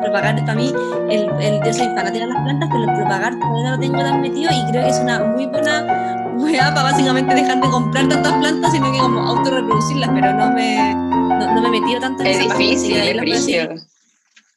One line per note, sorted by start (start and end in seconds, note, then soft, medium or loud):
0.00 0.18 F#3 soft
0.00 0.18 A#3 soft
0.00 0.18 A#4 soft
0.00 0.21 D#5 medium
0.20 0.56 D2 soft
0.20 0.56 F5 medium
0.56 0.90 F3 soft
0.56 0.90 A#3 soft
0.56 0.91 A#4 soft
0.56 0.75 D5 medium
0.74 0.93 B4 medium
0.92 1.26 F3 soft
0.92 1.26 A#3 soft
0.92 1.26 A#4 soft
0.92 1.11 D5 medium
1.09 1.28 D#5 medium
1.28 1.63 D2 soft
1.28 1.46 D5 medium
1.44 1.63 D#5 medium
1.62 1.96 F3 soft
1.62 1.96 A#3 soft
1.62 1.97 A#4 soft
1.62 1.81 F5 medium
1.80 1.99 F#5 medium
1.98 2.32 F3 soft
1.98 2.33 A#3 soft
1.98 2.33 A#4 soft
1.98 2.35 F5 medium
2.35 2.71 D2 soft
2.35 2.71 G#5 medium
2.71 3.04 F3 soft
2.71 3.05 A#3 soft
2.71 3.05 A#4 soft
2.71 2.89 A#5 medium
2.88 3.07 F#5 medium
3.05 3.40 F3 soft
3.05 3.40 A#3 soft
3.05 3.40 A#4 soft
3.05 3.42 G#5 medium
3.41 3.77 D2 soft
3.41 3.95 A#5 medium
3.78 4.10 F3 soft
3.78 4.11 A#3 soft
3.78 4.11 A#4 soft
3.94 4.13 F5 medium
4.11 4.45 F3 soft
4.11 4.45 A#3 soft
4.11 4.45 A#4 soft
4.11 4.47 G#5 medium
4.47 4.83 D#2 soft
4.47 4.76 F#5 medium
4.77 4.84 F5 medium
4.82 5.17 F#3 soft
4.82 5.17 A#3 soft
4.82 5.17 F#4 soft
4.82 5.17 D#5 medium
5.19 5.52 F#3 soft
5.19 5.53 A#3 soft
5.19 5.53 F#4 soft
5.19 5.52 D#5 medium
5.53 5.89 A#2 soft
5.53 5.72 D#5 medium
5.70 5.89 F5 medium
5.88 6.22 F#3 soft
5.88 6.22 A#3 soft
5.88 6.22 F#4 soft
5.88 6.24 F#5 medium
6.25 6.56 F#3 soft
6.25 6.57 A#3 soft
6.25 6.57 F#4 soft
6.58 6.93 D#2 medium
6.58 6.93 F#5 medium
6.93 7.26 F#3 soft
6.93 7.26 C4 soft
6.93 7.27 F#4 soft
6.93 7.29 G#5 medium
7.28 7.61 F#3 soft
7.28 7.61 C4 soft
7.28 7.61 F#4 soft
7.28 7.63 F#5 medium
7.62 7.97 D#2 medium
7.62 8.14 C6 medium
7.98 8.29 F3 soft
7.98 8.30 C4 soft
7.98 8.30 A4 soft
8.13 8.32 F5 medium
8.30 8.63 F3 soft
8.30 8.63 C4 soft
8.30 8.63 A4 soft
8.30 8.66 A5 medium
8.64 9.00 C#2 medium
8.64 8.83 A#5 medium
8.82 9.01 C#6 medium
8.99 9.34 F3 soft
8.99 9.34 C#4 soft
8.99 9.34 A#4 soft
8.99 9.36 C6 medium
9.36 9.69 F3 soft
9.36 9.69 C#4 soft
9.36 9.69 A#4 soft
9.36 9.71 A#5 medium
9.71 10.06 D#2 medium
9.71 10.23 C6 medium
10.07 10.39 F#3 soft
10.07 10.39 C4 soft
10.07 10.40 A#4 soft
10.22 10.39 F#5 medium
10.40 10.74 F#3 soft
10.40 10.75 C4 soft
10.40 10.75 A#4 soft
10.40 10.77 F#5 medium
10.76 11.13 F2 medium
10.76 11.13 A5 medium
11.11 11.46 F3 soft
11.11 11.46 C4 soft
11.11 11.46 A4 soft
11.11 11.31 A#5 medium
11.30 11.49 F#5 medium
11.47 11.81 F3 soft
11.47 11.81 C4 soft
11.47 11.81 A4 soft
11.47 11.66 A5 medium
11.65 11.83 C6 medium
11.82 12.17 F#2 soft
11.82 12.36 A#5 medium
12.19 12.52 C#3 soft
12.19 12.52 A#3 soft
12.19 12.52 F#4 soft
12.34 12.54 A#4 medium
12.54 12.93 F2 soft
12.54 12.90 F3 soft
12.54 12.90 A3 soft
12.54 12.91 D#4 soft
12.54 12.93 C5 medium
12.91 13.31 A#2 soft
12.91 13.49 A#4 medium
13.32 13.49 F3 soft
13.32 13.49 A#3 soft
13.32 13.49 C#4 soft